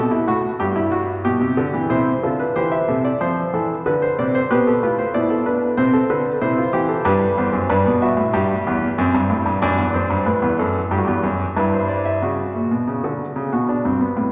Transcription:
grand piano
Already playing: B2 A4
0.11 E4
0.28 A2 F#4
0.60 G2 G4
0.76 E4
0.92 F#4
1.25 B2 G4
1.41 C3
1.57 D3
1.74 E3
1.90 C3 E4 C5
2.23 D3 F4 A4
2.40 B4
2.56 E3 G4 C5
2.72 E5
2.88 C3 A4
3.05 D5
3.21 F3 C5
3.54 E3 A4
3.86 D3 B4
4.02 C5
4.19 C3 D5
4.35 C5
4.50 B2 G4 B4
4.67 A4
4.83 A2 F4 B4
4.98 C5
5.14 B2 E4 D5
5.30 A4
5.46 D4 B4
5.77 C3 C4 C5
5.93 A4
6.10 D3 B4
6.41 C3 E4 C5
6.58 F4
6.73 E3 G4
6.89 A4
7.05 G2 G4 B4
7.37 E2 C5
7.53 F#2
7.69 G2 B4 D5
7.86 B2
8.02 F#4 E5
8.17 A2
8.33 G2 G4
8.67 E2
8.98 F#2 C4
9.14 G2
9.30 A2
9.46 G2
9.62 F#2 D4 D5
9.78 E2
9.94 F#2 C5
10.10 G2
10.26 A2 B4
10.42 E2
10.59 F#2 A4
10.91 G2 G4
10.98 F#4
11.05 E2 G4
11.23 F#2
11.56 G2 E4 B4
11.73 C5
11.89 D5
12.05 E5
12.22 C#3 F#4
12.55 A#2
12.71 B2
12.87 C#3
13.04 D3
13.36 C#3
13.53 B2 F#4
13.69 D4
13.85 G2 C4
14.01 B3
14.17 A2

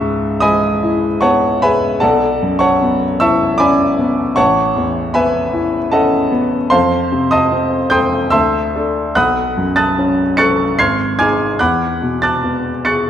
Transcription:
grand piano
Already playing: C#2 E5 A5 C#6 E6
0.01 G#2
0.40 G#3 D#5 G#5 B5 D#6
0.83 E4
1.21 B3 C#5 F#5 A5 C#6
1.62 G#3 B4 E5 G#5 B5
2.00 B1 A4 D5 F#5 A5
2.43 F#2
2.59 C#5 F#5 A5 C#6
2.82 B3
3.20 E4 E5 A5 C#6 E6
3.58 C#4 D5 G#5 B5 D6
3.99 B3
4.36 A1 C#5 F#5 A5 C#6
4.76 E2
5.14 B3 B4 E5 G#5 B5
5.53 E4
5.92 C#4 A4 D#5 F#5 A5
6.31 B3
6.70 F2 C5 F5 A5 C6
7.12 C3
7.31 D#5 A5 C6 D#6
7.52 C4
7.90 A4 G5 C6 D#6 G6
8.30 D2 E5 A5 C6 E6
8.75 D4 A4
9.15 B1 F#5 B5 D#6 F#6
9.57 F#2
9.76 A5 D#6 F#6 A6
9.98 C#4
10.37 A4 C#6 F#6 A6 C#7
10.79 G#1 C6 F6 G#6 C7
11.19 D#4 G#4 G#5 D6 F6 G#6
11.59 E2 F#5 B5 D6 F#6
12.02 B2
12.22 A5 D6 F#6 A6
12.43 B3
12.85 G#4 C#6 F#6 A6 C#7

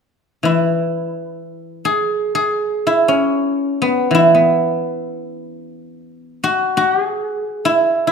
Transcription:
guzheng
0.43 E3 E4
1.85 G#4
2.35 G#4
2.87 E4
3.08 C#4
3.82 B3
4.11 E3 E4
4.35 B3
6.44 F#4
6.77 F#4
7.03 G#4
7.65 E4
8.07 E4

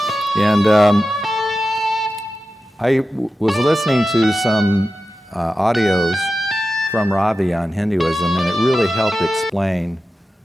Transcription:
lead electric guitar
0.09 C#5
1.24 A4
3.49 D5
3.88 E5
4.24 F#5
5.75 F#5
6.14 G5
6.51 A5
8.01 C#5
8.39 D5
8.75 E5
9.12 A4

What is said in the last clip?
And um, I w- was listening to some uh, audios from Ravi on Hinduism, and it really helped explain